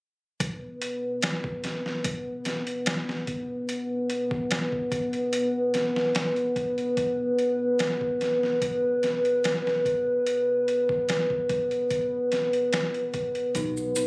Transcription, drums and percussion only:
0.40 kick, closed hi-hat
0.82 closed hi-hat
1.22 snare, closed hi-hat
1.44 kick
1.64 snare, closed hi-hat
1.86 snare
2.04 kick, closed hi-hat
2.45 snare, closed hi-hat
2.67 closed hi-hat
2.86 snare, closed hi-hat
3.09 snare
3.27 kick, closed hi-hat
3.69 closed hi-hat
4.10 closed hi-hat
4.31 kick
4.51 snare, closed hi-hat
4.72 kick
4.92 kick, closed hi-hat
5.13 closed hi-hat
5.33 closed hi-hat
5.74 snare, closed hi-hat
5.96 snare
6.15 snare, closed hi-hat
6.36 closed hi-hat
6.56 kick, closed hi-hat
6.78 closed hi-hat
6.97 kick, closed hi-hat
7.39 closed hi-hat
7.79 snare, closed hi-hat
8.01 kick
8.21 snare, closed hi-hat
8.43 snare
8.62 kick, closed hi-hat
9.03 snare, closed hi-hat
9.25 closed hi-hat
9.44 snare, closed hi-hat
9.67 snare
9.85 kick, closed hi-hat
10.27 closed hi-hat
10.68 closed hi-hat
10.89 kick
11.09 snare, closed hi-hat
11.30 kick
11.49 kick, closed hi-hat
11.71 closed hi-hat
11.91 kick, closed hi-hat
12.32 snare, closed hi-hat
12.53 closed hi-hat
12.73 snare, closed hi-hat
12.94 closed hi-hat
13.14 kick, closed hi-hat
13.35 closed hi-hat
13.55 kick, closed hi-hat, maracas
13.77 maracas
13.96 closed hi-hat, maracas

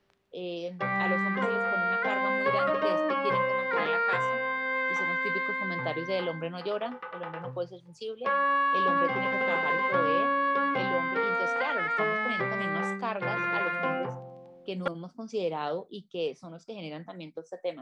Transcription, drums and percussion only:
0.81 darbuka dum
1.65 darbuka tek
1.85 darbuka ka
2.47 darbuka dum
2.89 darbuka tek
3.30 darbuka dum
3.72 darbuka ka
4.13 darbuka dum
4.55 darbuka ka
4.75 darbuka ka
4.96 darbuka tek
5.37 darbuka ka
5.78 darbuka dum
6.19 darbuka tek
6.61 darbuka tek
6.71 darbuka ka
6.81 darbuka tek
6.92 darbuka ka
7.02 darbuka tek
7.13 darbuka ka
7.23 darbuka tek
7.34 darbuka ka
7.44 darbuka dum
7.65 darbuka ka
7.85 darbuka ka
8.26 darbuka tek
9.10 darbuka dum
9.50 darbuka tek
9.91 darbuka dum
10.75 darbuka dum
11.16 darbuka ka
11.56 darbuka tek
12.39 darbuka dum
12.60 darbuka ka
12.80 darbuka tek
13.22 darbuka dum
14.05 darbuka dum
14.25 darbuka ka
14.45 darbuka ka

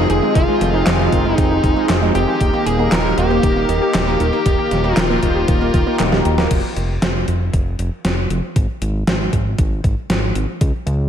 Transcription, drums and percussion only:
0.10 closed hi-hat
0.35 kick, closed hi-hat
0.61 closed hi-hat
0.87 snare, clap, closed hi-hat
1.12 kick, closed hi-hat
1.38 kick, closed hi-hat
1.64 kick, closed hi-hat
1.89 snare, clap, closed hi-hat
2.15 closed hi-hat
2.41 kick, closed hi-hat
2.67 closed hi-hat
2.92 snare, clap, closed hi-hat
3.18 closed hi-hat
3.43 kick, closed hi-hat
3.69 closed hi-hat
3.94 snare, clap, closed hi-hat
4.20 closed hi-hat
4.46 kick, closed hi-hat
4.71 snare, closed hi-hat
4.97 snare, clap, closed hi-hat
5.23 kick, closed hi-hat
5.48 kick, closed hi-hat
5.74 kick, closed hi-hat
5.99 snare, clap, closed hi-hat
6.12 snare
6.25 closed hi-hat
6.38 snare
6.51 kick, closed hi-hat, crash
6.77 closed hi-hat
7.02 snare, closed hi-hat
7.28 closed hi-hat
7.53 kick, closed hi-hat
7.79 closed hi-hat
8.05 snare, closed hi-hat
8.30 closed hi-hat
8.56 kick, closed hi-hat
8.82 closed hi-hat
9.07 snare, closed hi-hat
9.33 kick, closed hi-hat
9.59 kick, closed hi-hat
9.84 kick, closed hi-hat
10.10 snare, closed hi-hat
10.35 closed hi-hat
10.61 kick, closed hi-hat
10.87 closed hi-hat

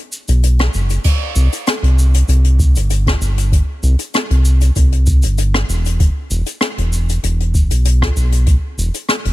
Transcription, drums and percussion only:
0.12 shaker
0.28 closed hi-hat, shaker
0.43 closed hi-hat, shaker
0.59 cross-stick, closed hi-hat
0.74 shaker
0.90 closed hi-hat, shaker
1.04 kick, closed hi-hat, crash, shaker
1.36 shaker
1.53 closed hi-hat, shaker
1.67 cross-stick, closed hi-hat, shaker
1.84 closed hi-hat
1.99 shaker
2.14 closed hi-hat, shaker
2.28 closed hi-hat, shaker
2.44 closed hi-hat
2.59 kick, shaker
2.76 closed hi-hat, shaker
2.90 closed hi-hat, shaker
3.06 kick, cross-stick, closed hi-hat
3.22 shaker
3.38 closed hi-hat, shaker
3.52 kick, closed hi-hat, shaker
3.83 shaker
3.99 closed hi-hat, shaker
4.14 cross-stick, closed hi-hat, shaker
4.30 closed hi-hat
4.45 shaker
4.61 closed hi-hat, shaker
4.76 kick, closed hi-hat, shaker
4.92 closed hi-hat
5.06 kick, shaker
5.22 closed hi-hat, shaker
5.38 closed hi-hat, shaker
5.54 cross-stick, closed hi-hat
5.69 shaker
5.85 closed hi-hat, shaker
6.00 kick, closed hi-hat, shaker
6.31 shaker
6.46 closed hi-hat, shaker
6.61 cross-stick, closed hi-hat, shaker
6.78 closed hi-hat
6.93 shaker
7.09 closed hi-hat, shaker
7.23 closed hi-hat, shaker
7.40 closed hi-hat
7.54 kick, shaker
7.71 closed hi-hat, shaker
7.85 closed hi-hat, shaker
8.02 kick, cross-stick, closed hi-hat
8.17 shaker
8.32 closed hi-hat, shaker
8.46 kick, closed hi-hat, shaker
8.79 shaker
8.94 closed hi-hat, shaker
9.09 cross-stick, closed hi-hat, shaker
9.25 closed hi-hat

